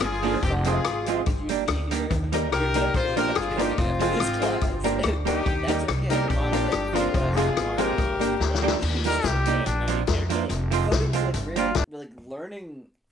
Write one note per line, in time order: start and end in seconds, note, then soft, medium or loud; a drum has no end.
0.00 0.36 G1 medium
0.00 0.44 F4 medium
0.00 0.44 G#4 loud
0.00 cross-stick loud
0.00 closed hi-hat medium
0.23 0.36 F3 medium
0.23 0.36 A#3 loud
0.23 0.37 D4 loud
0.23 0.37 F4 medium
0.23 open hi-hat medium
0.42 0.78 F1 loud
0.42 0.53 C4 medium
0.42 0.53 G4 medium
0.42 kick loud
0.42 closed hi-hat medium
0.64 0.78 F3 medium
0.64 0.79 G#3 medium
0.64 0.79 C4 medium
0.64 1.23 F4 medium
0.64 0.79 F4 medium
0.64 1.24 G#4 medium
0.64 closed hi-hat medium
0.85 1.21 G#1 loud
0.85 cross-stick loud
0.85 closed hi-hat medium
1.06 1.20 F3 medium
1.06 1.21 G#3 medium
1.06 1.21 C4 medium
1.06 1.21 F4 medium
1.06 closed hi-hat medium
1.26 1.62 G1 loud
1.26 kick loud
1.26 closed hi-hat medium
1.49 1.62 G3 medium
1.49 1.63 A#3 medium
1.49 1.63 D4 medium
1.49 1.63 G4 medium
1.49 closed hi-hat medium
1.67 2.04 D2 medium
1.67 cross-stick loud
1.67 closed hi-hat medium
1.91 2.04 G3 medium
1.91 2.04 A#3 medium
1.91 2.05 D4 medium
1.91 2.05 G4 medium
1.91 closed hi-hat medium
2.11 2.52 D#2 loud
2.11 kick loud
2.11 closed hi-hat medium
2.32 2.46 G3 medium
2.32 2.46 A#3 medium
2.32 2.48 D#4 medium
2.32 2.46 D#4 medium
2.32 2.48 G4 medium
2.32 2.47 G4 medium
2.32 2.48 A#4 loud
2.32 closed hi-hat medium
2.52 2.88 C2 loud
2.52 2.92 G4 medium
2.52 2.92 A#4 loud
2.52 cross-stick loud
2.52 closed hi-hat medium
2.74 2.88 G3 medium
2.74 2.88 A#3 medium
2.74 2.90 D#4 medium
2.74 2.89 D#4 medium
2.74 2.90 G4 medium
2.74 2.89 G4 loud
2.74 2.90 A#4 loud
2.74 closed hi-hat medium
2.94 3.30 A#1 loud
2.94 3.17 F4 medium
2.94 3.16 C5 loud
2.94 kick loud
2.94 closed hi-hat medium
3.16 3.30 F3 medium
3.16 3.30 A#3 loud
3.16 3.31 D4 medium
3.16 3.30 D4 medium
3.16 3.32 F4 medium
3.16 3.31 F4 loud
3.16 3.36 G4 medium
3.16 3.35 A#4 loud
3.16 3.32 A#4 loud
3.16 closed hi-hat medium
3.35 3.72 G1 medium
3.35 3.60 F4 medium
3.35 3.59 G#4 loud
3.35 cross-stick loud
3.35 closed hi-hat medium
3.57 3.71 F3 medium
3.57 3.72 A#3 loud
3.57 3.72 D4 medium
3.57 3.74 D4 medium
3.57 3.72 F4 medium
3.57 3.74 F4 medium
3.57 3.79 G4 medium
3.57 3.74 A#4 loud
3.57 closed hi-hat medium
3.62 3.80 D#4 medium
3.78 4.14 F1 loud
3.78 5.02 C4 medium
3.78 5.01 F4 loud
3.78 kick loud
3.78 closed hi-hat medium
4.00 4.13 F3 medium
4.00 4.14 G#3 medium
4.00 4.16 C4 medium
4.00 4.14 C4 medium
4.00 4.14 F4 medium
4.00 4.16 F4 medium
4.00 4.16 G#4 loud
4.00 closed hi-hat medium
4.20 4.56 G#1 loud
4.20 cross-stick loud
4.20 closed hi-hat medium
4.42 4.55 F3 medium
4.42 4.56 G#3 medium
4.42 4.57 C4 medium
4.42 4.56 C4 medium
4.42 4.57 F4 medium
4.42 4.56 F4 medium
4.42 4.58 G#4 loud
4.42 closed hi-hat medium
4.61 4.98 G1 loud
4.61 kick loud
4.61 closed hi-hat medium
4.84 4.97 G3 medium
4.84 4.98 A#3 medium
4.84 4.99 D4 medium
4.84 4.98 D4 medium
4.84 4.99 G4 medium
4.84 5.00 A#4 loud
4.84 closed hi-hat medium
5.03 5.40 D2 medium
5.03 cross-stick loud
5.03 closed hi-hat medium
5.25 5.39 G3 medium
5.25 5.39 A#3 medium
5.25 5.41 D4 medium
5.25 5.40 D4 medium
5.25 5.85 D#4 medium
5.25 5.84 G4 medium
5.25 5.41 G4 medium
5.25 5.40 G4 medium
5.25 5.42 A#4 loud
5.25 closed hi-hat medium
5.46 5.82 D#2 loud
5.46 kick loud
5.46 closed hi-hat medium
5.67 5.81 G3 medium
5.67 5.82 A#3 medium
5.67 5.83 D#4 medium
5.67 5.82 D#4 medium
5.67 5.84 G4 medium
5.67 5.82 G4 loud
5.67 5.84 A#4 loud
5.67 closed hi-hat loud
5.88 6.24 C2 loud
5.88 cross-stick loud
5.88 closed hi-hat medium
6.10 6.24 G3 medium
6.10 6.25 A#3 medium
6.10 6.25 D#4 loud
6.10 6.25 D#4 medium
6.10 6.25 G4 medium
6.10 6.27 G4 medium
6.10 6.25 G4 loud
6.10 6.29 A#4 medium
6.10 6.26 A#4 loud
6.10 closed hi-hat medium
6.28 6.66 A#1 loud
6.28 6.95 D4 medium
6.28 6.94 G4 loud
6.28 kick loud
6.28 closed hi-hat medium
6.52 6.65 F3 medium
6.52 6.66 A#3 medium
6.52 6.67 D4 medium
6.52 6.66 D4 medium
6.52 6.68 F4 medium
6.52 6.67 F4 medium
6.52 6.68 A#4 loud
6.52 closed hi-hat medium
6.72 7.08 G1 medium
6.72 cross-stick loud
6.72 closed hi-hat medium
6.93 7.07 F3 medium
6.93 7.08 A#3 medium
6.93 7.37 C4 medium
6.93 7.09 D4 loud
6.93 7.08 D4 medium
6.93 7.35 F4 medium
6.93 7.10 F4 medium
6.93 7.08 F4 medium
6.93 7.10 A#4 loud
6.93 closed hi-hat medium
7.14 7.50 F1 loud
7.14 kick loud
7.14 closed hi-hat medium
7.35 7.50 F3 medium
7.35 7.50 G#3 medium
7.35 7.51 C4 medium
7.35 7.50 C4 medium
7.35 7.78 F4 medium
7.35 7.51 F4 medium
7.35 7.78 G#4 loud
7.35 7.52 G#4 loud
7.35 closed hi-hat loud
7.57 7.92 G#1 medium
7.57 cross-stick loud
7.57 closed hi-hat medium
7.77 7.92 F3 medium
7.77 7.92 G#3 loud
7.77 7.93 C4 medium
7.77 7.92 C4 medium
7.77 7.93 F4 medium
7.77 8.63 G4 medium
7.77 7.94 G#4 loud
7.77 8.62 A#4 medium
7.77 closed hi-hat medium
7.98 8.34 G1 loud
7.98 kick loud
7.98 closed hi-hat medium
8.19 8.33 G3 medium
8.19 8.35 A#3 medium
8.19 8.34 A#3 medium
8.19 8.35 D4 medium
8.19 8.34 D4 medium
8.19 8.36 G4 loud
8.19 8.34 G4 medium
8.19 closed hi-hat medium
8.40 8.76 D2 medium
8.40 snare medium
8.55 snare medium
8.62 8.76 G3 medium
8.62 8.77 A#3 medium
8.62 8.76 A#3 loud
8.62 8.78 D4 medium
8.62 8.76 D4 medium
8.62 8.78 G4 loud
8.62 8.77 G4 medium
8.68 snare loud
8.82 9.18 D#2 loud
8.82 crash medium
9.04 9.18 G3 medium
9.04 9.18 A#3 medium
9.04 9.19 D#4 medium
9.04 9.19 G4 medium
9.04 9.28 A#4 loud
9.04 closed hi-hat medium
9.24 9.60 C2 loud
9.24 9.66 G4 loud
9.24 kick loud
9.24 snare loud
9.24 closed hi-hat medium
9.45 9.60 G3 medium
9.45 9.60 A#3 medium
9.45 9.60 D#4 medium
9.45 9.61 G4 medium
9.45 closed hi-hat medium
9.66 10.02 A#1 loud
9.66 9.87 D4 medium
9.66 closed hi-hat medium
9.87 10.01 F3 medium
9.87 10.02 A#3 medium
9.87 10.02 D4 medium
9.87 10.02 F4 medium
9.87 closed hi-hat medium
10.07 10.44 F2 medium
10.07 kick loud
10.07 snare loud
10.07 closed hi-hat medium
10.30 10.43 F3 medium
10.30 10.44 A#3 medium
10.30 10.44 D4 medium
10.30 10.44 F4 medium
10.30 closed hi-hat medium
10.49 10.85 F1 loud
10.49 closed hi-hat medium
10.71 10.85 F3 medium
10.71 10.86 G#3 medium
10.71 10.86 C4 medium
10.71 10.86 F4 loud
10.71 closed hi-hat medium
10.92 11.28 C2 loud
10.92 kick loud
10.92 snare loud
10.92 closed hi-hat medium
11.13 11.27 F3 medium
11.13 11.28 G#3 medium
11.13 11.28 C4 medium
11.13 11.28 F4 medium
11.13 closed hi-hat medium
11.34 11.70 G1 loud
11.34 closed hi-hat medium
11.56 11.69 G3 medium
11.56 11.70 A#3 loud
11.56 11.70 D4 loud
11.56 11.75 F4 medium
11.56 11.71 G4 loud
11.56 closed hi-hat medium
11.74 11.84 D2 medium
11.74 11.84 D4 medium
11.74 kick loud
11.74 snare loud
11.74 closed hi-hat medium